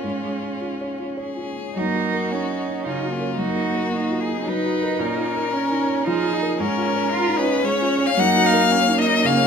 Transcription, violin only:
Already playing: F4
1.20 G#4
1.77 F#4
2.87 F4
3.39 F#4
4.21 G#4
4.48 B4
5.01 A#4
6.07 G#4
6.60 A#4
7.39 B4
7.65 C#5
8.06 F5
8.20 F#5
8.46 F5
8.98 D#5
9.26 F5

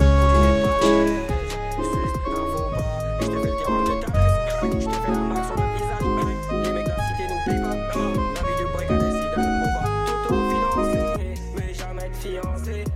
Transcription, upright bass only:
Already playing: C#2
1.29 C#2
2.72 A1
4.14 F#1
5.55 G#1
6.97 G#1
8.41 D#2
9.81 G#1

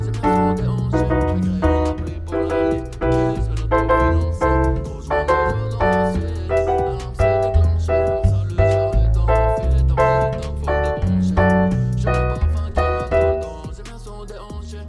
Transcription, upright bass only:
Already playing: A1
0.24 F#2
0.59 B1
1.28 F#2
1.63 D#2
1.98 E2
2.67 B1
3.02 B1
3.37 A1
4.07 E2
4.42 C2
4.76 D2
5.46 A1
5.81 F#2
6.15 E2
6.84 B1
7.19 G2
7.54 E2
8.24 G2
8.58 G2
8.93 A1
9.63 C2
9.98 C2
10.32 D2
11.02 F#2
11.37 F#2
11.71 B1
12.41 D#2
12.76 D#2
13.11 E2

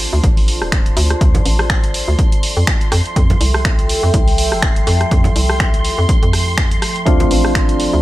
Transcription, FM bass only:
0.13 D2
0.24 A1
0.62 D1
0.97 D2
1.21 D2
1.46 A1
2.08 D2
2.57 F2
2.92 F2
3.16 F2
3.41 C2
4.03 F2
4.14 C2
4.52 F1
4.87 F2
5.11 F2
5.36 C2
5.98 F2
6.23 F2
7.06 D2
7.31 A1
7.93 D2

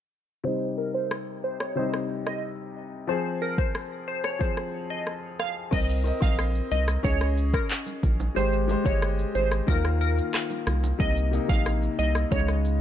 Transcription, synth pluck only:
0.45 C5
0.78 A#4
0.94 C5
1.44 C5
1.60 C#5
1.77 C5
2.26 D#5
3.09 C5
3.42 A#4
3.58 C5
4.08 C5
4.24 C#5
4.41 C5
4.90 D#5
5.40 F5
5.73 D#5
6.22 F5
6.72 D#5
7.05 C#5
7.54 A#4
8.36 C5
8.86 C#5
9.35 C5
9.68 A#4
10.01 A#4
11.00 D#5
11.49 F5
11.99 D#5
12.32 C#5

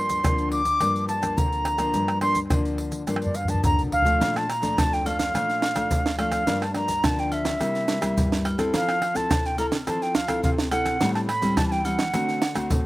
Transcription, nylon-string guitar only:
Already playing: G2 F3 A#3 D4
0.23 D3 F3 A#3 D4
0.80 G2 F3 A#3 D4
1.22 F3 A#3 D4
1.37 D3
1.78 F3 A#3 D4
1.93 G2
2.21 F3 A#3 D4
2.50 D3 F3 A#3 D4
3.07 G2 F3 A#3 D4
3.48 F3 A#3 D4
3.63 D3
4.05 F3 A3 D4
4.20 A#2
4.62 F3 A3 D4
4.77 F2
5.05 F3 A3 D4
5.34 A#2 F3 A3 D4
5.75 F3 A3 D4
5.91 F2
6.18 F3 A3 D4
6.47 G2 F3 A#3 D4
6.75 F3 A#3 D4
7.03 D3 F3 A#3 D4
7.60 C3 G3 A#3 E4
7.88 G3 A#3 E4
8.01 G3 A#3 E4
8.17 G2
8.58 C4 E4 A4
8.73 F3
9.14 C4 E4 A4
9.58 C4 E4 A4
9.87 F3 C4 E4 A4
10.28 C4 E4 A4
10.43 C3
10.71 C4 E4 A4
11.00 A2 G3 C4 E4
11.42 G3 C4 E4
11.57 E3
11.85 G3 C4 E4
12.13 D3 A3 C4 F#4
12.55 A3 C4 F#4
12.71 A2

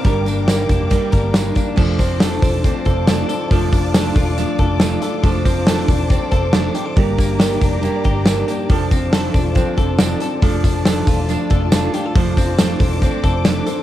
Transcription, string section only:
Already playing: A#4 D6
0.04 D5 G5
1.79 F4 C5 A5 D6
3.51 D5
5.25 C5 A5
6.98 G4 D5 A#5
8.69 F4 C5 A5
10.42 F4 D5
12.17 C5 D6

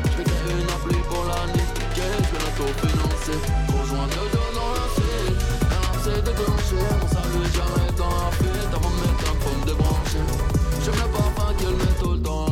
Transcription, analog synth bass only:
5.50 B1
5.61 B1
5.93 B1
6.04 B1
6.37 F#1
6.48 B1
6.80 B1
6.91 B1
7.24 B1
7.35 B1
7.67 B1
7.78 B1
8.11 F#1
8.21 B1
8.54 B1
8.65 B1
8.98 B1
9.08 B1
9.41 B1
9.52 B1
9.85 F#1
9.95 B1
10.28 B1
10.39 B1
10.72 B1
10.82 B1
11.15 B1
11.26 B1
11.59 F#1
11.69 B1

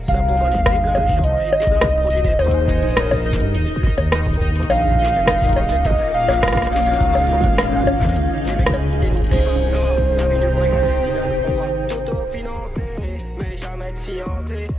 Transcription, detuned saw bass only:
0.08 C2
0.52 G1
1.09 D#2
1.24 C2
1.67 C2
2.10 C2
2.39 D#2
2.82 A#1
3.40 G2
3.55 D#2
3.98 D#2
4.41 D#2
4.70 A#1
5.13 F1
5.71 C#2
5.85 A#1
6.29 A#1
6.72 A#1
7.01 C#2
7.44 G#1
8.02 F2
8.16 C#2
8.45 G#1
8.59 C#2
9.03 G#1
9.31 C2

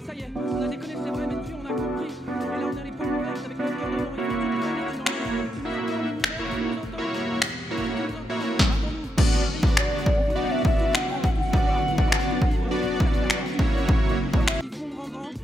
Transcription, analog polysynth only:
0.35 B3 D4 F#4 D5
0.95 B3 D4 F#4 E5
1.69 B3 D4 F#4 A4
2.28 B3 D4 F#4 D5
3.01 B3 D4 F#4 D5
3.59 B3 D4 F#4 D5
4.18 A#3 E4 F#4 C#5
5.06 A#3 E4 F#4 C#5
5.65 A#3 E4 F#4 E5
6.39 A#3 E4 F#4 C#5
6.98 A#3 E4 F#4 C#5
7.71 A#3 E4 F#4 C#5
8.29 A#3 E4 F#4 C#5
9.17 B3 D4 F#4 D5
9.63 B3 D4 F#4 D5
10.35 B3 D4 F#4 D5
11.53 B3 D4 F#4 D5
11.98 B3 D4 F#4 D5
12.71 B3 D4 F#4 D5
13.59 A#3 E4 F#4 C#5
14.33 A#3 E4 F#4 C#5

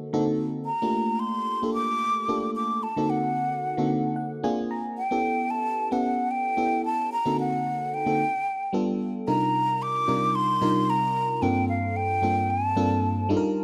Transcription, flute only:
0.66 A#5
1.19 C6
1.74 D6
2.56 D6
2.83 A5
3.10 F#5
4.98 G5
5.50 A5
5.92 F#5
6.31 G5
6.85 A5
7.12 A#5
7.40 F#5
7.94 G5
9.28 A#5
9.82 D6
10.35 C6
10.90 A#5
11.42 G5
11.69 F5
11.96 G5
12.50 A5

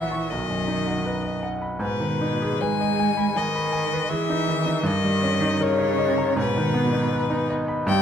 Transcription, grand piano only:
Already playing: A#1 A#2 E4 F#4 C#5 E5 F#5
0.12 C#6
0.32 B1
0.50 F#2
0.68 D#4
0.87 F#4
1.06 B4
1.23 D#5
1.43 F#5
1.62 B5
1.79 G#2
2.00 D#3
2.21 D#4
2.42 G#4
2.62 B4
2.81 D#5
2.99 G#5
3.17 B5
3.36 G#5
3.55 B5
3.72 G#5
3.93 B4
4.11 G#4
4.30 D#4
4.48 D#3
4.66 D#4
4.83 G2
5.05 G3
5.23 C#4
5.41 D#4
5.61 A#4
5.78 C#5
5.99 D#5
6.18 A#5
6.36 G#2
6.57 D#3
6.74 B3
6.92 D#4
7.13 B4
7.30 D#4
7.50 D#5
7.68 B5
7.87 G2

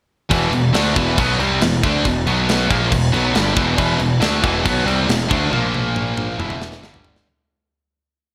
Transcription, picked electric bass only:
0.30 E1
0.51 E1
0.73 D2
0.96 E1
1.18 B1
1.39 C2
1.61 E1
1.83 D2
2.05 E1
2.26 B1
2.70 A#1
2.92 E1
3.13 B1
3.35 G1
3.57 E1
3.78 E1
3.99 E1
4.21 D2
4.44 E1
4.66 B1
4.85 C2
5.07 E1
5.31 D2
5.51 A#1
6.38 E1
6.81 G1

